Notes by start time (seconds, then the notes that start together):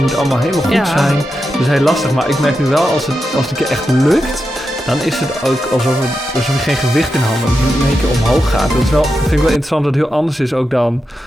Already playing: D3 A#3 G4 A#4 D5 D6, riser
0.08 F1 D3, open hi-hat
0.20 G1 D3, closed hi-hat
0.25 closed hi-hat
0.31 C3 D3 D#3 C5 D#5 D#6, kick, closed hi-hat, shaker
0.42 C2 D3, closed hi-hat
0.53 C2 D#3, open hi-hat, shaker
0.64 C2 G3 D5 F5 F6, closed hi-hat, high conga, shaker
0.75 D#3, kick, closed hi-hat, shaker
0.87 C2 D3, closed hi-hat
0.98 C2 D3, open hi-hat, shaker
1.09 C2 D3 D5 F5 F6, closed hi-hat, shaker
1.20 C3, kick, closed hi-hat, shaker
1.31 C2 D3, closed hi-hat, shaker
1.43 C2 D#3, open hi-hat, shaker
1.54 C2 G3 A#4 D5 D6, closed hi-hat, high conga, shaker
1.65 D#3, kick, closed hi-hat, shaker
1.76 C2 D3, closed hi-hat
1.87 C2 D3 D#4 C5 C6, open hi-hat, shaker
1.99 C2 D3, closed hi-hat, shaker
2.04 closed hi-hat
2.10 C3, kick, closed hi-hat, shaker
2.21 C2 D3 A#4 D5 D6, closed hi-hat
2.32 C2 D#3, open hi-hat, shaker
2.43 C2 G3 C5 D#5 D#6, closed hi-hat, high conga, shaker
2.55 D#3, kick, closed hi-hat, shaker
2.66 C2 D3, closed hi-hat
2.77 C2 D3 A#4 D5 D6, open hi-hat, shaker
2.88 C2 D3, closed hi-hat, shaker
2.99 C3, kick, closed hi-hat, shaker
3.10 C2 D3 C5 D#5 D#6, closed hi-hat, high conga, shaker
3.22 C2 D#3, open hi-hat, shaker
3.33 C2 G3, closed hi-hat, high conga, shaker
3.44 D#3, kick, closed hi-hat, shaker
3.55 C2 D3 D#5 G5 G6, closed hi-hat
3.66 C2 D3, open hi-hat, shaker
3.78 C2 D3, closed hi-hat, shaker
3.83 closed hi-hat
3.89 C3 D#5 G5 G6, kick, closed hi-hat, shaker
4.00 C2 D3, closed hi-hat
4.11 C2 D#3, kick, open hi-hat, shaker
4.22 C2 G3 C5 A5 A6, closed hi-hat, high conga, shaker
4.34 D#3, kick, closed hi-hat, shaker
4.45 C2 D3, closed hi-hat
4.56 C2 D3, kick, open hi-hat, shaker
4.67 C2 D3 C5 A5 A6, closed hi-hat, shaker
4.78 C3, kick, closed hi-hat, shaker
4.90 C2 D3, closed hi-hat, shaker
5.01 C2 D#3, kick, open hi-hat, shaker
5.12 C2 G3 D5 F5 F6, closed hi-hat, high conga, shaker
5.23 D#3, kick, closed hi-hat, shaker
5.34 C2 D3, closed hi-hat
5.45 C2 D3 C5 D#5 D#6, kick, open hi-hat, shaker
5.57 C2 D3, closed hi-hat, shaker
5.62 closed hi-hat
5.79 D5 F5
6.02 D#5 G5
6.35 D5 F5
6.58 swell
6.69 D#5 G5
7.02 snare
7.14 G5 A#5, snare
7.25 snare
7.36 snare
7.47 A#2 A#3 G4 A#4 D5 D6, kick, closed hi-hat, crash, downlifter, shaker
7.58 G1 D3, closed hi-hat, shaker
7.70 G1 G3, open hi-hat, high conga, shaker
7.81 G1 A#3 A#4 D5 D6, closed hi-hat, shaker
7.92 G3, kick, snare, closed hi-hat, shaker
8.03 G1 D3, closed hi-hat, high conga, shaker
8.14 G1 D3, open hi-hat, shaker
8.26 G1 D3 A#4 D5 D6, closed hi-hat, shaker
8.37 A#2, kick, closed hi-hat, shaker
8.48 G1 D3, closed hi-hat, shaker
8.59 G1 G3, open hi-hat, shaker
8.70 G1 A#3 A4 C5 C6, closed hi-hat, shaker
8.81 G3, kick, snare, closed hi-hat, shaker
8.93 G1 D3, closed hi-hat, shaker
9.04 G1 D3 G4 A#4 A#5, open hi-hat, shaker
9.15 G1 D3, closed hi-hat, shaker
9.26 A#2, kick, closed hi-hat, shaker
9.37 G1 D3 A4 C5 C6, closed hi-hat, shaker
9.49 G1 G3, open hi-hat, high conga, shaker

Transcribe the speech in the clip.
moet allemaal helemaal goed Ja. zijn. Dus heel lastig. Maar ik merk nu wel, als het, als het een keer echt lukt, dan is het ook alsof, het, alsof je geen gewicht in handen hebt. In één keer omhoog gaat. Dat is wel, vind ik wel interessant dat het heel anders is ook dan